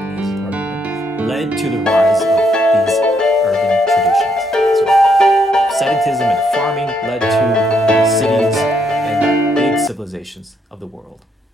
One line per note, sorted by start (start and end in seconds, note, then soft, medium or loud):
0.00 0.48 G2 medium
0.00 0.16 D3 soft
0.18 0.51 G3 soft
0.52 1.83 D3 medium
0.85 1.18 F4 soft
1.18 1.51 A3 soft
1.51 1.85 F4 soft
1.86 2.19 E4 medium
1.86 2.19 A4 medium
1.86 2.20 C#5 medium
1.86 2.18 E5 medium
1.86 2.19 E5 medium
1.86 2.20 A5 medium
2.20 2.37 E4 medium
2.20 2.37 A4 medium
2.20 2.37 E5 soft
2.20 2.84 E5 medium
2.20 2.36 A5 medium
2.37 2.53 E4 soft
2.37 2.53 A4 soft
2.37 2.53 A5 soft
2.53 2.85 E4 medium
2.53 2.86 A4 medium
2.53 2.87 C#5 medium
2.53 2.85 E5 medium
2.53 2.86 A5 medium
2.86 3.03 E4 medium
2.86 3.02 A4 medium
2.86 3.03 E5 medium
2.86 3.01 A5 medium
2.90 3.04 C#5 medium
3.02 3.18 E4 soft
3.02 3.18 A4 soft
3.02 3.21 C5 medium
3.02 3.20 A5 medium
3.19 3.52 A4 medium
3.19 3.52 D5 medium
3.19 3.84 D5 medium
3.19 3.53 F5 medium
3.53 3.70 A4 medium
3.53 3.69 D5 medium
3.53 3.68 F5 medium
3.69 3.86 D5 soft
3.69 3.86 F5 medium
3.87 4.19 A4 medium
3.87 4.19 D5 medium
3.87 4.19 F5 medium
3.87 4.07 F5 medium
4.06 4.23 G5 medium
4.20 4.37 A4 medium
4.20 4.37 D5 medium
4.20 4.35 F5 medium
4.20 4.55 F5 medium
4.36 4.53 D5 soft
4.36 4.53 F5 medium
4.53 4.87 G4 medium
4.53 4.87 A4 loud
4.53 4.85 A#4 medium
4.53 4.86 D5 medium
4.53 4.85 G5 medium
4.86 5.04 A#4 medium
4.86 5.04 D5 medium
4.86 5.04 G5 medium
4.86 5.51 G5 medium
4.86 5.03 A#5 medium
5.04 5.19 A#4 soft
5.04 5.19 D5 soft
5.04 5.20 A#5 soft
5.20 5.54 G4 medium
5.20 5.52 A#4 medium
5.20 5.53 D5 medium
5.20 5.52 G5 medium
5.20 5.53 A#5 medium
5.53 5.70 A#4 medium
5.53 5.69 D5 medium
5.53 5.71 G5 medium
5.53 5.70 G5 medium
5.53 5.68 A#5 medium
5.69 5.86 A#4 soft
5.69 5.85 D5 soft
5.69 5.87 E5 medium
5.69 5.87 A#5 medium
5.86 6.18 A4 medium
5.86 6.19 D5 medium
5.86 6.20 F5 medium
5.86 6.85 F5 medium
6.19 6.37 A4 medium
6.19 6.37 D5 medium
6.19 6.36 F5 medium
6.37 6.52 D5 soft
6.37 6.53 F5 soft
6.53 6.86 A4 medium
6.53 6.88 D5 medium
6.53 6.88 F5 medium
6.87 7.04 A4 medium
6.87 7.04 D5 medium
6.87 7.02 F5 medium
7.03 7.20 D5 soft
7.03 7.21 F5 soft
7.21 8.51 A2 medium
7.21 7.54 E4 medium
7.21 7.54 A4 medium
7.21 7.55 C#5 medium
7.21 7.53 E5 medium
7.21 7.54 E5 medium
7.21 7.54 A5 medium
7.54 7.71 E4 medium
7.54 7.70 A4 medium
7.54 7.71 E5 medium
7.54 8.19 E5 medium
7.54 7.69 A5 medium
7.71 7.87 E4 soft
7.71 7.87 A4 soft
7.71 7.87 A5 medium
7.88 8.53 A3 soft
7.88 8.53 C#4 soft
7.88 8.21 E4 medium
7.88 8.53 E4 soft
7.88 8.21 A4 medium
7.88 8.21 C#5 medium
7.88 8.20 E5 medium
7.88 8.22 A5 medium
8.21 8.39 E4 medium
8.21 8.38 A4 medium
8.21 8.39 C#5 medium
8.21 8.38 E5 medium
8.21 8.37 A5 medium
8.39 8.55 E4 soft
8.39 8.54 A4 medium
8.39 8.48 E5 medium
8.39 8.55 A5 medium
8.53 9.83 D3 medium
8.53 8.88 A4 medium
8.53 8.88 D5 medium
8.53 8.89 F5 medium
8.58 8.64 F5 medium
8.62 8.73 D5 medium
8.72 9.56 F5 loud
8.89 9.05 A4 medium
8.89 9.06 D5 medium
8.89 9.04 F5 medium
9.05 9.21 D5 soft
9.05 9.22 F5 medium
9.21 9.86 A3 soft
9.21 9.86 D4 soft
9.21 9.86 F4 medium
9.21 9.55 A4 medium
9.21 9.55 D5 medium
9.21 9.56 F5 medium
9.56 9.72 A4 medium
9.56 9.72 D5 medium
9.56 9.71 F5 medium
9.72 9.88 D5 soft
9.72 9.88 F5 medium